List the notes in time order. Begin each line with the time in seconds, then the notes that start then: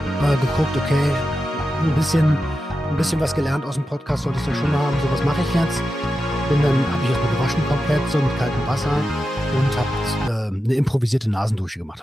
Already playing: F#3 A#3 D#4 A#4 D#5
0.06 F#2
0.20 C#2
0.48 F#1
0.62 F#1
0.76 F#1
0.90 F#1
1.04 F#1
1.18 F#1
1.31 F#1
1.59 F#1
1.73 F#1
1.87 F#1
2.01 F#1
2.15 F#1
2.29 F#2
2.42 C#2
2.70 F#1
2.84 F#1
2.98 F#2
3.12 F#1
3.26 F#1
3.40 F#1
4.09 A#1 F3 A#3 C#4 G#4 C#5
4.23 A#1
4.37 A#1
4.51 A#2
4.65 F2
4.93 A#1
5.07 A#1
5.20 A#1
5.34 G#1
5.48 A#1
5.62 A#1
5.76 A#1
6.04 A#1
6.18 A#1
6.31 A#1
6.45 A#1
6.59 A#1
6.73 A#2
6.87 F2
7.15 A#1
7.29 A#1
7.42 A#1
7.56 G#1
7.70 A#1
7.84 A#1
7.98 A#1
8.26 A#1
8.40 A#1
8.53 G#1 D#3 G#3 C4 C5
8.68 G#1
8.82 G#1
8.95 G#2
9.10 D#2
9.37 G#1
9.51 G#1
9.65 G#1
9.79 F#1
9.93 G#1
10.07 G#1
10.20 G#1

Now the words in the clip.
äh, geguckt, okay, ein bisschen, ein bisschen was gelernt aus dem Podcast solltest du ja schon haben. So, was mache ich jetzt? bin dann, habe ich erstmal gewaschen komplett so mit kaltem Wasser und habe äh, eine improvisierte Nasendusche gemacht.